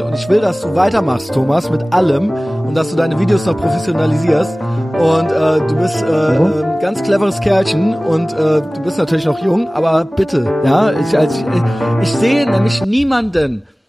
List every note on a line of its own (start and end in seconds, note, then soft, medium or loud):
0.00 0.18 A#2 medium
0.00 0.29 A3 medium
0.00 0.13 D5 medium
0.12 0.30 D#5 medium
0.29 0.51 A2 medium
0.29 0.51 C4 medium
0.29 0.47 D5 medium
0.45 0.63 C5 medium
0.62 0.84 F#2 medium
0.62 0.84 D4 medium
0.62 0.80 A#4 medium
0.80 0.97 A4 medium
0.95 1.17 G2 medium
0.95 1.17 E4 medium
0.95 1.17 A#4 medium
1.29 1.50 A2 medium
1.29 1.46 D4 medium
1.29 1.50 C5 medium
1.47 1.63 C4 medium
1.63 1.84 A#2 medium
1.63 1.84 D4 medium
1.63 1.84 A#4 medium
1.96 2.17 G2 medium
1.96 2.17 E4 medium
1.96 2.13 C5 medium
2.12 2.29 D5 medium
2.29 2.46 C3 medium
2.29 2.94 G4 medium
2.29 3.58 E5 medium
2.47 2.63 A#2 medium
2.64 2.80 C3 medium
2.80 2.96 D3 medium
2.97 3.13 C3 medium
2.97 3.61 E4 medium
3.13 3.29 A#2 medium
3.29 3.46 A2 medium
3.46 3.62 G2 medium
3.61 3.83 A2 medium
3.61 3.83 F4 medium
3.61 4.26 F5 medium
3.94 4.15 A#2 medium
3.94 4.11 D4 medium
4.11 4.28 E4 medium
4.27 4.48 A2 medium
4.27 4.92 F4 medium
4.27 4.92 C5 medium
4.60 4.77 A#2 medium
4.77 4.94 C3 medium
4.93 5.59 G2 medium
4.93 5.11 G4 medium
4.93 5.59 D5 medium
5.10 5.27 F4 medium
5.26 5.43 G4 medium
5.43 5.60 A4 medium
5.59 5.81 A#2 medium
5.59 5.77 G4 medium
5.59 7.61 A#4 medium
5.76 5.94 F4 medium
5.94 6.15 A2 medium
5.94 6.11 E4 medium
6.12 6.28 D4 medium
6.28 6.50 G2 medium
6.28 6.49 E4 medium
6.62 6.84 D3 medium
6.62 6.84 F4 medium
6.95 7.17 C3 medium
6.95 7.17 E4 medium
7.31 7.53 A#2 medium
7.31 7.48 F4 medium
7.48 7.65 G4 medium
7.65 10.06 A2 medium
7.65 7.83 E4 medium
7.65 10.06 A4 medium
7.83 8.00 F4 medium
8.01 8.18 G4 medium
8.18 8.36 F4 medium
8.37 8.54 E4 medium
8.54 8.71 D4 medium
8.71 8.88 C#4 medium
8.90 9.06 D4 medium
9.07 9.24 E4 medium
9.25 9.41 F4 medium
9.42 9.58 G4 medium
9.59 9.76 F4 medium
9.77 9.98 E4 medium
10.12 10.28 D4 medium
10.29 10.45 C#4 medium
10.45 10.62 D3 loud
10.45 10.67 D4 medium
10.45 11.11 G4 medium
10.63 10.79 C3 medium
10.79 10.96 D3 medium
10.79 11.00 A3 medium
10.95 11.12 E3 medium
11.12 11.29 D3 medium
11.12 11.34 A#3 medium
11.12 11.78 F4 medium
11.30 11.46 C3 medium
11.47 11.63 A#2 medium
11.47 11.68 C4 medium
11.63 11.80 A2 medium
11.81 12.01 A#2 medium
11.81 11.97 D4 medium
11.81 12.46 A#4 medium
11.97 12.14 E4 medium
12.14 12.35 C3 loud
12.14 12.30 D4 medium
12.31 12.47 A#3 medium
12.47 12.68 A#2 medium
12.47 12.68 C4 medium
12.47 12.85 D5 medium
12.81 12.85 C3 medium
12.81 12.85 D4 medium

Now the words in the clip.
Und ich will, dass du weitermachst, Thomas, mit allem und dass du deine Videos noch professionalisierst. Und äh, du bist äh, mhm. äh, ganz cleveres Kerlchen und äh, du bist natürlich noch jung, aber bitte, ja, ich, also ich, ich sehe nämlich niemanden